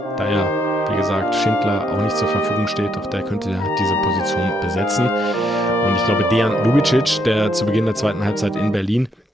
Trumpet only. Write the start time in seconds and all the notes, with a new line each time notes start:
0.03 C5
0.91 D#5
1.21 F5
1.80 D#5
3.61 A#5
4.20 G5
4.76 F5
5.34 D5
6.50 D#5
7.08 C5
7.67 C5
8.26 A#4
8.55 D#5